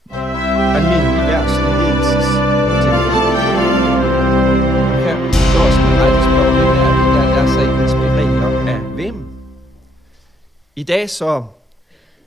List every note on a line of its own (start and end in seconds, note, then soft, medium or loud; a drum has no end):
0.12 2.66 C2 soft
0.12 1.40 C3 soft
0.12 2.66 C3 soft
0.12 2.66 G3 soft
0.12 0.33 C4 soft
0.12 1.38 C4 soft
0.12 0.33 C4 medium
0.12 1.38 C5 soft
0.12 0.21 C5 soft
0.12 1.38 E5 soft
0.22 1.43 C4 soft
0.33 1.29 G3 soft
0.33 0.58 E4 soft
0.33 0.55 E5 soft
0.38 0.58 E4 medium
0.43 1.18 E4 soft
0.54 0.79 G4 medium
0.54 0.67 G4 medium
0.54 1.07 C5 soft
0.54 0.77 G5 medium
0.65 1.93 G4 soft
0.76 0.98 F4 soft
0.76 0.89 F4 medium
0.76 0.97 E5 soft
0.76 0.99 F5 medium
0.87 1.43 C6 soft
0.97 1.20 E4 medium
0.97 1.19 E5 medium
1.01 1.21 E4 medium
1.09 1.43 C5 soft
1.17 2.69 D4 medium
1.17 1.43 E4 soft
1.17 2.65 D5 medium
1.22 2.69 D4 medium
1.31 1.61 G3 soft
1.40 2.67 C3 soft
1.40 2.69 D4 medium
1.40 2.67 B4 medium
1.40 2.67 D5 medium
1.40 3.96 D5 soft
1.52 2.71 C4 soft
1.62 2.56 G3 soft
1.83 2.35 B4 soft
1.94 2.71 G4 soft
2.15 2.71 B5 medium
2.26 3.32 D5 medium
2.36 2.71 B4 soft
2.47 2.99 D4 medium
2.58 2.71 G3 soft
2.68 5.07 C2 medium
2.68 3.98 C3 medium
2.68 5.08 C3 medium
2.68 3.96 F3 medium
2.68 3.09 F3 medium
2.68 3.09 A3 medium
2.68 2.91 D4 medium
2.68 3.96 A4 medium
2.68 3.09 D5 medium
2.68 2.77 D5 medium
2.79 4.20 C4 soft
2.90 3.88 A3 medium
2.90 3.15 F4 medium
2.90 3.13 F4 medium
2.90 3.12 F5 medium
3.11 3.54 F3 medium
3.11 3.54 A3 medium
3.11 3.65 A4 medium
3.11 3.35 A4 medium
3.11 3.52 D5 medium
3.11 3.33 A5 medium
3.15 3.35 A4 medium
3.22 3.77 D4 medium
3.33 3.56 G4 medium
3.33 3.59 G4 medium
3.33 3.53 D5 medium
3.33 3.55 G5 medium
3.54 3.99 F3 medium
3.54 3.99 A3 medium
3.54 4.01 F4 medium
3.54 3.98 D5 medium
3.54 4.01 D5 medium
3.54 3.99 F5 medium
3.58 4.01 F4 medium
3.66 4.01 A4 soft
3.97 5.30 C3 medium
3.97 4.38 E3 medium
3.97 5.10 E3 medium
3.97 5.08 G3 medium
3.97 4.38 G4 soft
3.97 5.07 C5 medium
3.97 5.08 C5 medium
3.97 5.09 C5 medium
4.02 5.12 C4 medium
4.02 5.10 C4 medium
4.11 7.93 G3 soft
4.22 5.19 C4 soft
4.33 5.09 E4 soft
4.43 4.64 C3 medium
4.43 4.99 G4 soft
4.54 7.93 C5 soft
4.65 4.87 E3 medium
4.65 4.88 E5 soft
4.77 7.93 G5 soft
4.86 5.09 G3 medium
4.86 5.58 E5 soft
5.00 5.51 G4 soft
5.10 5.32 F3 medium
5.10 5.45 E4 soft
5.21 5.37 C4 soft
5.31 8.67 C2 medium
5.31 9.25 C3 medium
5.31 8.68 C3 medium
5.31 8.67 E3 medium
5.31 8.67 G3 medium
5.31 8.68 C4 medium
5.31 8.67 E4 medium
5.31 8.67 G4 medium
5.31 8.67 C5 medium
5.31 8.68 C5 medium
5.31 concert bass drum medium
5.31 crash medium
5.39 9.32 C4 medium
5.46 9.39 E4 medium
5.52 9.46 G4 medium
5.59 9.51 E5 medium